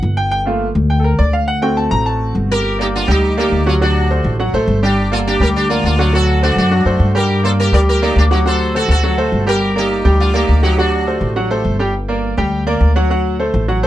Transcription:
Already playing: grand piano F#5
0.03 upright bass G1
0.17 grand piano G5
0.31 grand piano G5
0.45 grand piano A3 A#3 F4
0.75 upright bass D2
0.90 grand piano G5
1.00 grand piano A4
1.04 grand piano A#4
1.19 upright bass D2, grand piano D5
1.33 grand piano F5
1.48 grand piano F#5
1.62 grand piano A3 C4 F#4 G5
1.77 grand piano A5
1.91 upright bass A1, grand piano A#5
2.06 grand piano A5
2.35 upright bass G1
2.52 sitar G4 A#4
2.79 grand piano A#3 A#4 D5, sitar D#4 G4
2.96 sitar D4 F4
3.08 upright bass D2, grand piano G3 G4 G5, sitar D#4 G4
3.37 grand piano A#3 A#4 D5, sitar D#4 G4
3.52 upright bass D2
3.66 grand piano F#3 F#4 F#5, sitar D4 F4
3.81 grand piano F#3 F#4 F#5, sitar D4 F#4
4.10 grand piano A3 A4 C5
4.24 upright bass A1
4.39 grand piano F#3 F#4 F#5
4.53 upright bass A1, grand piano A3 A4 C5
4.67 upright bass G1
4.83 grand piano G3 G4 G5, sitar D4 G4
5.12 grand piano A#3 A#4 D5, sitar F4 A4
5.27 sitar D4 G4
5.40 upright bass D2, grand piano G3 G4 G5, sitar G4 A#4
5.56 sitar D4 G4
5.70 grand piano A#3 A#4 D5, sitar D4 F4
5.84 upright bass D2, sitar D4 F4
5.99 grand piano F#3 F#4 F#5, sitar D4 F4
6.13 grand piano F#3 F#4 F#5, sitar F#4 A4
6.42 grand piano A3 A4 C5, sitar D4 F#4
6.56 upright bass F#2, sitar D4 F#4
6.71 grand piano F#3 F#4 F#5
6.85 upright bass F#2, grand piano A3 A4 C5
7.00 upright bass G2
7.15 grand piano G3 G4 G5, sitar G4 A#4
7.43 grand piano A#3 A#4 D5, sitar A4 C5
7.60 sitar G4 A#4
7.72 upright bass D2, grand piano G3 G4 G5, sitar A#4 D5
7.89 sitar G4 A#4
8.02 grand piano A#3 A#4 D5, sitar D#4 G4
8.16 upright bass D2, sitar D4 G4
8.31 grand piano F#3 F#4 F#5, sitar D#4 G4
8.45 grand piano F#3 F#4 F#5, sitar A4 C5
8.74 grand piano A3 A4 C5, sitar F#4 A4
8.88 upright bass D2, sitar F#4 A4
9.03 grand piano F#3 F#4 F#5
9.18 grand piano A3 A4 C5
9.32 upright bass G1
9.46 grand piano G3 G4 G5, sitar G4 A#4
9.76 grand piano A#3 A#4 D5, sitar D#4 G4
10.05 upright bass D2, grand piano G3 G4 G5
10.20 sitar D4 F4
10.34 grand piano A#3 A#4 D5, sitar D#4 G4
10.49 upright bass D2
10.63 grand piano F#3 F#4 F#5, sitar D#4 G4
10.78 grand piano F#3 F#4 F#5, sitar D4 F#4
11.07 grand piano A3 A4 C5
11.21 upright bass A1
11.36 grand piano F#3 F#4 F#5
11.50 grand piano A3 A4 C5
11.65 upright bass G1
11.79 grand piano G3 G4 G5
12.08 grand piano A#3 A#4 D5
12.37 upright bass D2, grand piano G3 G4 G5
12.67 grand piano A#3 A#4 D5
12.81 upright bass D2
12.96 grand piano F#3 F#4 F#5
13.10 grand piano F#3 F#4 F#5
13.39 grand piano A3 A4 C5
13.54 upright bass A1
13.68 grand piano F#3 F#4 F#5
13.83 grand piano A3 A4 C5

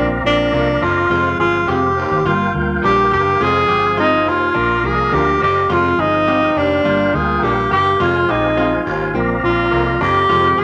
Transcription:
Already playing: fingered electric bass A#1, tine electric piano F3 A#3 D4 F4 A#4, clean electric guitar C4, tonewheel organ D5 F5 A#5
0.24 fingered electric bass A#1, tine electric piano F3 A#3 D4 F4 A#4, tenor saxophone D4
0.53 fingered electric bass C2, baritone saxophone F2, clean electric guitar A#3 D4 F4 A#4
0.81 fingered electric bass F#1, baritone saxophone F2, clean electric guitar D4, tenor saxophone F4
1.10 fingered electric bass F1, baritone saxophone F2, tine electric piano F3 G#3 C4 F4 G#4, clean electric guitar F4, tonewheel organ C5
1.39 fingered electric bass G1, tenor saxophone F4, clean electric guitar G#4
1.67 fingered electric bass F1, clean electric guitar G#3 C4 F4 G4 G#4, tenor saxophone G4
1.97 baritone saxophone D#2
2.11 fingered electric bass G#1
2.25 fingered electric bass G1, tine electric piano G3 A#3 D4 F4 G4, clean electric guitar F4, tenor saxophone F4, tonewheel organ A#4 G5
2.54 fingered electric bass D2, tine electric piano G3 A#3 D4 F4 A#4
2.82 fingered electric bass A#1, baritone saxophone G2, clean electric guitar F3 A#3 D4 G4, tenor saxophone G4
3.11 fingered electric bass F#1, baritone saxophone G2, clean electric guitar G4, tenor saxophone G4
3.40 fingered electric bass F1, baritone saxophone F2, tine electric piano F3 G#3 C4 F4 G#4, clean electric guitar F4, tenor saxophone G#4, tonewheel organ C5 G#5
3.68 fingered electric bass G1, clean electric guitar G4
3.97 clean electric guitar G#3 C4 F4 G#4, tenor saxophone D#4
4.26 fingered electric bass F1, baritone saxophone D#2, tenor saxophone F4
4.54 fingered electric bass A#1, tine electric piano F3 A#3 D4 F4 A#4, clean electric guitar D4, tonewheel organ D5 A#5
4.83 fingered electric bass C2, tine electric piano F3 A#3 D4 F4 A#4, tenor saxophone G#4
5.12 fingered electric bass D2, baritone saxophone D2, clean electric guitar A#3 D4 F4 A#4, tenor saxophone G4
5.41 fingered electric bass F#1, baritone saxophone F2, clean electric guitar C4, tenor saxophone G4
5.69 fingered electric bass F1, baritone saxophone F2, tine electric piano F3 G#3 C4 F4 G#4, clean electric guitar F4, tenor saxophone F4, tonewheel organ C5
5.98 fingered electric bass G1, tenor saxophone D#4, clean electric guitar G#4
6.27 clean electric guitar G#3 C4 F4 G4 G#4
6.56 fingered electric bass F1, baritone saxophone D#2, tenor saxophone D4
6.84 fingered electric bass G1, tine electric piano G3 A#3 D4 F4 G4, clean electric guitar F4, tonewheel organ A#4 G5
7.13 fingered electric bass D2, tine electric piano G3 A#3 D4 F4 A#4, tenor saxophone G#4
7.42 fingered electric bass A#1, baritone saxophone G2, clean electric guitar F3 A#3 D4 G4, tenor saxophone G4
7.71 fingered electric bass F#1, baritone saxophone G2, clean electric guitar G4, tenor saxophone G4
8.00 fingered electric bass F1, baritone saxophone F2, tine electric piano F3 G#3 C4 F4 G#4, clean electric guitar F4, tenor saxophone F4, tonewheel organ C5 G#5
8.29 fingered electric bass A#1, tenor saxophone D#4, clean electric guitar G4
8.57 clean electric guitar G#3 C4 F4 G#4
8.86 fingered electric bass G#1, baritone saxophone D#2
9.14 fingered electric bass A#1, tine electric piano F3 A#3 D4 F4 A#4, clean electric guitar C4, tonewheel organ D5 A#5
9.42 fingered electric bass A#1, tine electric piano F3 A#3 D4 F4 C5, tenor saxophone F4
9.71 fingered electric bass C2, baritone saxophone F2, clean electric guitar A#3 D4 F4 A#4
10.01 fingered electric bass F#1, baritone saxophone F2, clean electric guitar D4, tenor saxophone G4
10.29 fingered electric bass F1, baritone saxophone F2, tine electric piano F3 G#3 C4 F4 G#4, clean electric guitar F4, tonewheel organ C5
10.58 fingered electric bass G1, clean electric guitar G#4, tenor saxophone G#4

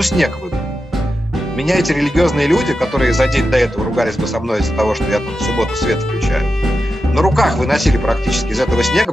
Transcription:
Already playing: upright bass D2, fiddle C5
0.11 hollow-body jazz guitar D3 G3 C4 D4 G4, kick, snare, hi-hat pedal
0.52 upright bass B1, hollow-body jazz guitar D3 G3 C4 D4 G4, brush sweep, kick, snare
0.93 upright bass A1, hollow-body jazz guitar D3 G3 C4 D4 G4, kick, snare, hi-hat pedal
1.33 upright bass G1, hollow-body jazz guitar D3 F#3 B3 D4 G4, fiddle G4, brush sweep, kick, snare
1.74 hollow-body jazz guitar D3 F#3 B3 D4 G4, kick, snare, hi-hat pedal
2.01 fiddle B4, snare
2.15 upright bass D2, hollow-body jazz guitar D3 F#3 B3 D4 G4, fiddle B4, brush sweep, kick, snare
2.55 hollow-body jazz guitar D3 F#3 B3 D4 G4, kick, snare, hi-hat pedal
2.83 fiddle D5, snare
2.96 upright bass A1, hollow-body jazz guitar E3 G3 C4 E4 A4, fiddle E5, brush sweep, kick, snare
3.37 hollow-body jazz guitar E3 G3 C4 E4 A4, kick, snare, hi-hat pedal
3.64 snare
3.78 upright bass E1, hollow-body jazz guitar E3 G3 C4 E4 A4, brush sweep, kick, snare
3.92 snare
4.05 snare
4.18 hollow-body jazz guitar E3 G3 C4 E4 A4, kick, snare, hi-hat pedal
4.46 snare
4.59 upright bass D2, hollow-body jazz guitar D3 G3 C4 D4 G4, fiddle G4, brush sweep, kick, snare
5.00 upright bass C2, hollow-body jazz guitar D3 G3 C4 D4 G4, kick, snare, hi-hat pedal
5.27 fiddle B4, snare
5.41 upright bass B1, hollow-body jazz guitar D3 G3 C4 D4 G4, brush sweep, kick, snare
5.68 fiddle A4
5.82 upright bass A1, hollow-body jazz guitar D3 G3 C4 D4 G4, kick, snare, hi-hat pedal
6.09 fiddle G4
6.22 upright bass G1, hollow-body jazz guitar D3 F#3 B3 D4 G4, brush sweep, kick, snare
6.63 hollow-body jazz guitar D3 F#3 B3 D4 G4, kick, snare, hi-hat pedal
6.77 snare
6.91 snare
7.03 upright bass D2, hollow-body jazz guitar D3 F#3 B3 D4 G4, high tom
7.18 high tom
7.31 high tom
7.44 hollow-body jazz guitar D3 F#3 B3 D4 G4, snare, hi-hat pedal
7.59 floor tom
7.72 snare
7.85 upright bass G1, hollow-body jazz guitar D3 F#3 B3 D4 G4, fiddle G4, brush sweep, kick, snare, crash
8.27 hollow-body jazz guitar D3 F#3 B3 D4 G4, kick, snare, hi-hat pedal
8.54 fiddle B4, snare
8.67 upright bass D2, hollow-body jazz guitar D3 F#3 B3 D4 G4, fiddle B4, brush sweep, kick, snare

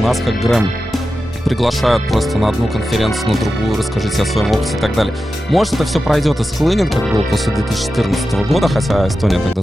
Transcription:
Already playing: fingered electric bass F1, tonewheel organ G3 A3 F4 A4 C5 E5, upright piano C4 F4 A4 E5
0.14 closed hi-hat
0.53 closed hi-hat
0.86 tonewheel organ E5
0.93 fingered electric bass E1, tonewheel organ A4 D5, snare, closed hi-hat
1.33 closed hi-hat
1.73 fingered electric bass C#2, tonewheel organ G3 A3 C5 E5, closed hi-hat
2.11 fingered electric bass D2, upright piano D3 C4 F#4 A4 D5, tonewheel organ F#3 C4 E4 F#4, kick, closed hi-hat
2.15 tonewheel organ A4
2.54 closed hi-hat
2.93 tonewheel organ F#5, closed hi-hat
3.32 fingered electric bass C2, tonewheel organ F#4 A4 D5, snare, closed hi-hat
3.74 closed hi-hat
4.13 fingered electric bass C#2, closed hi-hat
4.51 fingered electric bass D2, upright piano D3 A3 F4 G4 D5, tonewheel organ A3 B3 F4 G4, kick, closed hi-hat
4.56 upright piano B3, tonewheel organ B4
4.94 closed hi-hat
5.33 closed hi-hat
5.72 fingered electric bass B1, tonewheel organ F4 B4 D5, snare, closed hi-hat
6.13 closed hi-hat
6.52 fingered electric bass B1, tonewheel organ D5, closed hi-hat
6.89 fingered electric bass C2, upright piano C3 A#3 E4 G4 C5, tonewheel organ A#3 D4 E4 G4 A#4 E5, kick, closed hi-hat
7.33 closed hi-hat
7.71 closed hi-hat
8.10 fingered electric bass A#1, tonewheel organ G4 A#4 E5, snare
8.51 high tom
8.71 mid tom
8.90 fingered electric bass E1, mid tom
9.10 floor tom
9.28 fingered electric bass F1, tonewheel organ F3 A3 C4, french horn section F3 A3 C4 F4, upright piano A3 C4 F4 C5, kick, crash

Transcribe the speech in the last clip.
нас, как Грэм, приглашают просто на одну конференцию, на другую, расскажите о своем опыте и так далее. Может, это все пройдет и схлынет, как было после 2014 года, хотя Эстония тогда